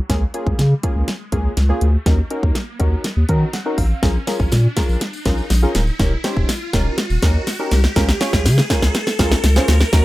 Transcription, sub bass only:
0.10 0.25 C#2 loud
0.47 0.54 C#2 loud
0.59 0.74 C#3 loud
0.96 1.03 C#2 medium
1.32 1.48 C#2 medium
1.57 1.73 C#2 medium
1.82 1.97 D2 medium
2.06 2.22 D#2 loud
2.43 2.51 D#2 loud
2.80 2.96 D#2 medium
3.17 3.25 D#2 loud
3.29 3.45 D#3 loud
3.78 3.94 A1 loud
4.03 4.18 A#1 loud
4.40 4.48 A#1 medium
4.52 4.68 A#2 loud
4.89 4.97 A#1 medium
5.26 5.41 A#1 medium
5.50 5.66 A#1 loud
5.75 5.91 D1 medium
6.00 6.15 D#1 loud
6.37 6.44 D#1 loud
6.74 6.89 D#1 medium
7.10 7.18 D#1 loud
7.22 7.38 D#2 loud
7.72 7.87 C2 medium
7.96 8.12 C#2 loud
8.33 8.47 C#2 loud
8.45 8.61 C#3 loud
8.82 8.90 C#2 loud
9.19 9.35 C#2 medium
9.44 9.59 C#2 loud
9.68 9.84 D2 medium
9.93 10.04 D#2 loud

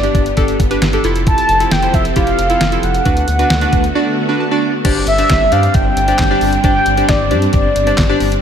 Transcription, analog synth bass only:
0.15 0.30 G1 loud
0.37 0.53 G1 loud
0.60 0.75 G1 loud
0.82 0.97 G1 loud
1.04 1.36 F1 loud
1.49 1.65 F1 loud
1.71 1.87 F1 loud
1.94 2.09 F1 loud
2.16 2.32 F1 loud
2.39 2.54 F1 loud
2.61 2.77 F1 loud
2.83 2.99 F1 loud
3.06 3.21 D2 loud
3.28 3.44 D2 loud
3.50 3.66 D2 loud
3.73 3.88 D2 loud
4.85 5.00 G1 loud
5.07 5.23 G1 loud
5.30 5.45 G1 loud
5.52 5.68 G2 loud
5.74 5.90 G1 loud
5.96 6.12 G1 loud
6.19 6.35 G1 loud
6.41 6.57 G1 loud
6.64 6.80 G1 loud
6.86 7.02 G1 loud
7.09 7.32 G1 loud
7.31 7.47 G2 loud
7.53 7.69 G1 loud
7.76 7.92 G1 medium
7.98 8.14 G1 loud
8.21 8.36 G1 loud

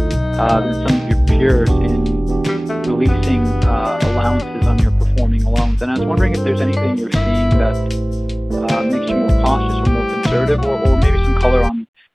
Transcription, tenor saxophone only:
0.00 1.30 D#4 medium
2.48 2.57 G3 medium
2.69 2.85 A3 medium
3.08 3.88 B3 medium
3.87 4.44 D4 loud
4.42 4.80 B3 medium
5.99 6.39 A#3 medium
6.37 6.75 C4 medium
6.76 6.92 D4 medium
7.15 7.88 E4 loud
8.71 8.90 C4 medium
8.93 9.10 D4 medium
9.09 9.47 E4 medium
9.49 9.89 F#4 loud
9.87 10.28 G4 loud
10.26 10.49 E4 loud
10.48 10.58 D4 loud
10.58 10.67 F#4 medium
10.65 11.05 E4 medium
11.04 11.42 G4 loud
11.43 11.70 G4 medium

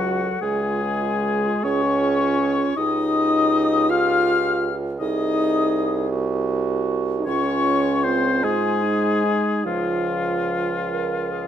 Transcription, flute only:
0.00 0.45 F#5 medium
0.43 1.64 G#5 medium
1.65 2.79 C#6 medium
2.78 3.91 D#6 medium
3.90 4.75 F6 medium
5.00 6.07 D#6 medium
7.26 8.05 C#6 medium
8.04 8.45 C6 medium
8.43 9.65 G#5 medium
9.65 11.47 F5 medium

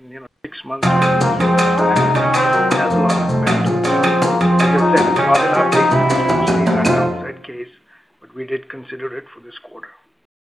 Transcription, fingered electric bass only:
0.83 1.35 F1 medium
1.39 1.91 F2 medium
1.95 2.84 C2 medium
2.90 3.25 F2 medium
3.28 3.45 C2 medium
3.47 4.35 A#1 medium
4.41 4.93 F2 medium
4.97 5.85 G2 medium
5.91 6.26 C2 medium
6.29 6.46 E2 medium
6.47 6.81 F2 medium
6.85 7.03 F1 loud

